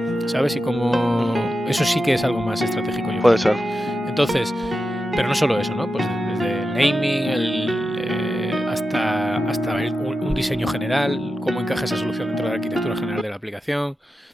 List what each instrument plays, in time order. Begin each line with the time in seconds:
Already playing: upright piano A#1 A#2, clean electric guitar A#3 A#4
0.07 upright piano F3
0.49 upright piano A#2
0.91 upright piano F3, clean electric guitar C4 C5
1.34 upright piano A#2, clean electric guitar G#3 G#4
1.77 upright piano F3, clean electric guitar F3 F4
2.19 upright piano A#2
2.60 upright piano A#1 A#2, clean electric guitar F#3 F#4
3.03 upright piano A#2
3.45 upright piano F#3, clean electric guitar G#3 G#4
3.87 upright piano A#2
4.29 upright piano F#3, clean electric guitar A#3 A#4
4.71 upright piano A#2, clean electric guitar F#3 F#4
5.13 upright piano F#3, clean electric guitar G#3 G#4
5.57 upright piano A#2
5.99 upright piano A#1 A#2, clean electric guitar F#3 F#4
6.40 upright piano A#2, clean electric guitar F3 F4
6.82 upright piano F#3, clean electric guitar D#4 D#5
7.26 upright piano A#2
7.67 upright piano F#3, clean electric guitar F#3 F#4
8.09 upright piano A#2, clean electric guitar F#3 F#4
8.52 upright piano F#3, clean electric guitar D#4 D#5
8.94 upright piano A#2, clean electric guitar D#4 D#5
9.36 upright piano A#1 A#2
9.79 upright piano A#2
10.22 upright piano F#3
10.64 upright piano A#2
11.06 upright piano F#3
11.48 upright piano A#2, clean electric guitar F#3 F#4
11.90 upright piano F#3, clean electric guitar D#4 D#5
12.33 upright piano A#2
12.75 upright piano A#1 A#2, clean electric guitar F3 F4
13.18 upright piano A#2, clean electric guitar A#4